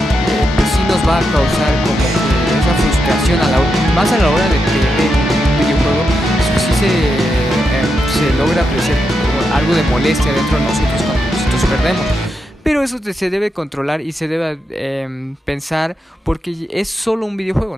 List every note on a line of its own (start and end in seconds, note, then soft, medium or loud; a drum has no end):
0.00 0.10 D3 loud
0.00 0.14 E5 loud
0.10 0.33 B1 loud
0.10 0.24 D3 medium
0.10 0.25 A3 loud
0.10 0.25 D4 loud
0.10 0.41 F#4 medium
0.10 kick loud
0.10 ride loud
0.14 0.42 F#5 loud
0.26 0.41 D3 medium
0.26 0.40 A3 loud
0.26 0.40 D4 medium
0.26 snare loud
0.41 0.53 D2 loud
0.41 0.55 D3 medium
0.41 0.56 A3 medium
0.41 0.57 D4 loud
0.41 kick loud
0.41 ride medium
0.57 0.69 D2 loud
0.57 0.72 D3 medium
0.57 0.72 A3 medium
0.57 0.72 D4 medium
0.57 1.18 G#4 medium
0.57 snare loud
0.61 1.24 G#5 loud
0.72 0.85 E1 loud
0.72 0.89 E2 loud
0.72 0.88 B2 loud
0.72 0.88 E3 loud
0.72 kick loud
0.72 ride medium
0.88 0.99 E1 medium
0.88 1.04 E2 medium
0.88 1.04 B2 medium
0.88 1.04 E3 loud
0.88 snare loud
1.04 1.15 C#2 loud
1.04 1.20 E2 medium
1.04 1.19 B2 medium
1.04 1.20 E3 medium
1.04 kick loud
1.04 ride medium
1.20 1.31 B1 medium
1.20 1.35 B2 loud
1.20 1.35 F#3 loud
1.20 1.34 B3 loud
1.20 1.35 F#4 medium
1.20 1.36 F#5 loud
1.20 snare loud
1.35 1.59 A1 medium
1.35 1.51 B2 medium
1.35 1.52 F#3 medium
1.35 1.52 B3 loud
1.35 1.52 D#4 medium
1.35 1.52 D#5 medium
1.35 kick loud
1.35 ride medium
1.52 1.66 B2 medium
1.52 1.66 F#3 medium
1.52 1.66 B3 medium
1.52 1.82 D#4 medium
1.52 1.81 D#5 medium
1.52 snare loud
1.67 1.79 B1 loud
1.67 1.82 B2 medium
1.67 1.83 F#3 medium
1.67 1.83 B3 loud
1.67 kick loud
1.67 ride medium
1.83 1.94 B1 medium
1.83 1.98 B2 medium
1.83 1.98 F#3 medium
1.83 1.99 B3 loud
1.83 snare loud
1.99 2.10 A1 medium
1.99 2.16 A2 loud
1.99 2.15 E3 loud
1.99 2.15 A3 loud
1.99 kick loud
1.99 crash loud
2.15 2.26 A1 medium
2.15 2.30 A2 medium
2.15 2.30 E3 medium
2.15 2.30 A3 loud
2.15 2.59 E4 medium
2.15 2.59 E5 medium
2.15 snare loud
2.30 2.42 E2 loud
2.30 2.45 A2 medium
2.30 2.46 E3 medium
2.30 2.46 A3 loud
2.30 kick loud
2.30 ride medium
2.46 2.57 D2 medium
2.46 2.62 D3 loud
2.46 2.62 A3 loud
2.46 2.61 D4 loud
2.46 snare loud
2.59 2.84 B1 loud
2.59 2.77 A3 loud
2.59 2.78 D4 loud
2.59 2.91 F#4 medium
2.59 2.89 F#5 loud
2.59 kick loud
2.63 2.77 D3 medium
2.63 ride medium
2.78 2.93 D3 medium
2.78 2.92 A3 medium
2.78 2.92 D4 medium
2.78 snare loud
2.93 3.04 D2 medium
2.93 3.09 D3 medium
2.93 3.09 A3 medium
2.93 3.10 D4 medium
2.93 kick loud
2.93 ride medium
3.05 3.23 G#4 medium
3.05 3.21 G#5 loud
3.09 3.20 D2 loud
3.09 3.24 D3 medium
3.09 3.25 A3 medium
3.09 3.25 D4 loud
3.09 snare loud
3.25 3.36 E1 loud
3.25 3.40 E2 loud
3.25 3.40 B2 loud
3.25 3.39 E3 loud
3.25 kick loud
3.25 ride medium
3.37 3.54 B2 medium
3.37 3.55 E3 medium
3.37 3.85 F#4 medium
3.37 3.87 F#5 loud
3.41 3.52 E1 medium
3.41 3.54 E2 medium
3.41 snare loud
3.55 3.68 E1 loud
3.55 3.70 E2 medium
3.55 3.71 B2 medium
3.55 3.71 E3 loud
3.55 kick loud
3.55 ride medium
3.72 3.83 B1 loud
3.72 3.88 B2 loud
3.72 3.87 F#3 loud
3.72 3.87 B3 loud
3.72 snare loud
3.85 4.10 A1 loud
3.85 4.04 F#3 loud
3.85 4.04 B3 loud
3.85 4.17 G#4 medium
3.85 4.15 G#5 loud
3.85 kick loud
3.85 ride medium
3.89 4.03 B2 medium
4.04 4.20 B2 medium
4.04 4.20 F#3 loud
4.04 4.19 B3 medium
4.04 snare loud
4.19 4.30 B1 loud
4.19 4.35 B2 medium
4.19 4.35 F#3 medium
4.19 4.36 B3 loud
4.19 kick loud
4.19 ride medium
4.32 4.46 G#1 loud
4.32 4.50 B2 medium
4.32 4.48 A5 loud
4.36 4.50 F#3 loud
4.36 4.51 B3 loud
4.36 4.50 A4 medium
4.36 snare loud
4.51 4.62 A1 loud
4.51 4.66 A2 loud
4.51 4.66 E3 loud
4.51 4.66 A3 loud
4.51 kick loud
4.51 ride medium
4.64 4.78 A1 loud
4.64 4.80 A2 medium
4.64 4.81 E3 medium
4.64 4.81 A3 loud
4.64 5.09 C#5 loud
4.64 snare loud
4.69 5.12 C#4 medium
4.81 4.93 A1 medium
4.81 4.96 A2 medium
4.81 4.97 E3 loud
4.81 4.96 A3 loud
4.81 kick loud
4.81 ride medium
4.97 5.08 D2 medium
4.97 5.11 D3 loud
4.97 5.11 A3 loud
4.97 5.11 D4 loud
4.97 snare loud
5.10 5.36 B1 loud
5.10 5.27 D3 medium
5.10 5.27 A3 loud
5.10 5.28 D4 loud
5.10 5.58 D5 loud
5.14 5.58 D4 medium
5.14 kick loud
5.14 ride medium
5.28 5.45 D3 medium
5.28 5.44 A3 loud
5.28 5.44 D4 loud
5.28 snare loud
5.45 5.56 D2 medium
5.45 5.59 D3 medium
5.45 5.60 A3 medium
5.45 5.61 D4 loud
5.45 kick loud
5.45 ride medium
5.58 5.71 D2 loud
5.58 5.75 D3 medium
5.58 5.76 A3 medium
5.58 5.76 D4 medium
5.58 6.20 E4 medium
5.58 6.18 E5 loud
5.58 snare loud
5.76 5.87 E1 loud
5.76 5.91 E2 loud
5.76 5.91 B2 loud
5.76 5.91 E3 loud
5.76 kick loud
5.76 snare medium
5.89 6.01 E1 medium
5.89 6.06 E2 medium
5.89 6.06 B2 loud
5.89 6.07 E3 loud
6.07 6.19 E1 medium
6.07 6.22 E2 medium
6.07 6.21 B2 medium
6.07 6.23 E3 medium
6.07 kick loud
6.07 snare medium
6.22 6.34 B1 medium
6.22 6.38 B2 loud
6.22 6.38 F#3 loud
6.22 6.37 B3 loud
6.22 6.39 F#4 medium
6.22 6.40 F#5 medium
6.22 snare medium
6.38 6.62 A1 medium
6.38 6.53 B2 medium
6.38 6.53 F#3 medium
6.38 6.53 B3 loud
6.38 6.69 D#4 medium
6.38 6.68 D#5 medium
6.38 kick loud
6.38 snare loud
6.54 6.69 B2 medium
6.54 6.69 F#3 medium
6.54 6.68 B3 loud
6.69 6.82 B1 loud
6.69 6.85 B2 medium
6.69 6.86 F#3 medium
6.69 6.86 B3 medium
6.69 kick loud
6.69 snare loud
6.86 6.97 B1 medium
6.86 7.01 B2 medium
6.86 7.02 F#3 medium
6.86 7.02 B3 loud
6.86 snare loud
7.02 7.14 A1 medium
7.02 7.18 A2 medium
7.02 7.18 E3 loud
7.02 7.17 A3 loud
7.02 kick loud
7.02 open hi-hat medium
7.18 7.31 A1 medium
7.18 7.33 A2 medium
7.18 7.34 E3 medium
7.18 7.34 A3 medium
7.18 snare loud
7.34 7.46 A1 medium
7.34 7.49 A2 medium
7.34 7.49 E3 medium
7.34 7.49 A3 loud
7.34 kick loud
7.34 open hi-hat medium
7.49 7.61 D2 medium
7.49 7.66 D3 medium
7.49 7.66 A3 loud
7.49 7.65 D4 loud
7.49 7.81 D5 loud
7.49 snare loud
7.65 7.78 B1 medium
7.65 7.80 D3 medium
7.65 7.81 A3 medium
7.65 7.81 D4 medium
7.65 kick loud
7.65 open hi-hat medium
7.82 7.93 D2 medium
7.82 7.97 D3 medium
7.82 7.96 A3 medium
7.82 7.95 D4 medium
7.82 7.97 B4 medium
7.82 snare loud
7.96 8.10 D2 medium
7.96 8.12 D3 medium
7.96 8.13 A3 medium
7.96 8.13 D4 loud
7.96 8.13 A4 medium
7.96 kick loud
7.96 open hi-hat medium
8.13 8.25 D2 medium
8.13 8.28 D3 medium
8.13 8.28 A3 medium
8.13 8.29 D4 medium
8.13 8.30 A4 medium
8.13 snare loud
8.29 8.53 E1 medium
8.29 8.46 E2 loud
8.29 8.45 B2 loud
8.29 8.44 E3 loud
8.29 8.61 B4 loud
8.29 kick loud
8.29 open hi-hat medium
8.46 8.60 E2 medium
8.46 8.60 B2 medium
8.46 8.60 E3 loud
8.46 snare loud
8.61 8.73 E1 medium
8.61 8.76 E2 medium
8.61 8.76 B2 medium
8.61 8.76 E3 loud
8.61 kick loud
8.61 open hi-hat medium
8.77 8.89 B1 medium
8.77 8.92 B2 medium
8.77 8.92 F#3 loud
8.77 8.92 B3 loud
8.77 9.08 D5 medium
8.77 snare loud
8.92 9.04 B1 medium
8.92 9.07 B2 medium
8.92 9.08 F#3 medium
8.92 9.08 B3 medium
8.92 kick loud
8.92 open hi-hat medium
9.08 9.21 B1 medium
9.08 9.25 B2 medium
9.08 9.24 F#3 medium
9.08 9.23 B3 medium
9.08 9.27 B4 medium
9.08 snare loud
9.24 9.36 B1 medium
9.24 9.38 B2 medium
9.24 9.38 F#3 medium
9.24 9.39 B3 loud
9.24 9.40 A4 loud
9.24 kick loud
9.24 open hi-hat medium
9.39 9.53 B1 medium
9.39 9.54 B2 medium
9.39 9.54 F#3 medium
9.39 9.55 B3 medium
9.39 9.56 A4 medium
9.39 snare loud
9.55 9.68 A1 medium
9.55 9.72 A2 medium
9.55 9.72 E3 loud
9.55 9.71 A3 loud
9.55 9.88 C#5 medium
9.55 kick loud
9.55 open hi-hat medium
9.72 9.84 A1 medium
9.72 9.86 A2 medium
9.72 9.87 E3 medium
9.72 9.87 A3 medium
9.72 snare loud
9.87 9.99 C#2 medium
9.87 10.02 A2 medium
9.87 10.02 E3 medium
9.87 10.02 A3 medium
9.87 kick loud
9.87 open hi-hat medium
10.03 10.16 D2 medium
10.03 10.20 D3 loud
10.03 10.19 A3 loud
10.03 10.19 D4 loud
10.03 snare loud
10.19 10.31 B1 medium
10.19 10.34 D3 medium
10.19 10.34 A3 medium
10.19 10.35 D4 medium
10.19 10.35 D6 loud
10.19 kick loud
10.19 open hi-hat medium
10.35 10.47 D2 medium
10.35 10.50 D3 medium
10.35 10.49 A3 medium
10.35 10.48 D4 medium
10.35 10.51 C6 loud
10.35 snare loud
10.50 10.63 D2 medium
10.50 10.65 D3 medium
10.50 10.66 A3 medium
10.50 10.66 D4 medium
10.50 10.67 E5 medium
10.50 kick loud
10.50 open hi-hat medium
10.66 10.78 D2 medium
10.66 10.81 D3 medium
10.66 10.82 A3 medium
10.66 10.82 D4 medium
10.66 10.83 A5 loud
10.66 snare loud
10.83 11.07 E1 medium
10.83 10.98 E2 medium
10.83 10.98 B2 loud
10.83 10.97 E3 loud
10.83 10.99 E5 medium
10.83 kick loud
10.83 open hi-hat medium
10.99 11.14 E2 medium
10.99 11.14 B2 medium
10.99 11.15 E3 medium
10.99 11.15 D#5 medium
10.99 snare loud
11.14 11.26 E1 medium
11.14 11.30 E2 medium
11.14 11.30 B2 medium
11.14 11.30 E3 loud
11.14 11.33 D5 medium
11.14 kick loud
11.14 open hi-hat medium
11.31 11.43 B1 medium
11.31 11.47 B2 medium
11.31 11.47 F#3 medium
11.31 11.47 B3 loud
11.31 11.47 B4 medium
11.31 snare loud
11.46 11.58 B1 medium
11.46 11.63 B2 medium
11.46 11.64 F#3 medium
11.46 11.64 B3 medium
11.46 11.64 C5 medium
11.46 kick loud
11.46 open hi-hat medium
11.62 11.74 B1 medium
11.62 11.78 B2 medium
11.62 11.78 F#3 medium
11.62 11.77 B3 medium
11.62 11.78 B4 medium
11.62 snare loud
11.78 11.90 B1 medium
11.78 11.94 B2 medium
11.78 11.94 F#3 medium
11.78 11.95 B3 loud
11.78 12.10 D#5 medium
11.78 kick loud
11.78 open hi-hat medium
11.95 12.07 B1 medium
11.95 12.09 B2 medium
11.95 12.09 F#3 medium
11.95 12.10 B3 medium
11.95 snare medium
12.09 12.25 A1 medium
12.09 12.22 A2 medium
12.09 12.23 E3 loud
12.09 12.23 A3 loud
12.09 kick loud
12.09 crash medium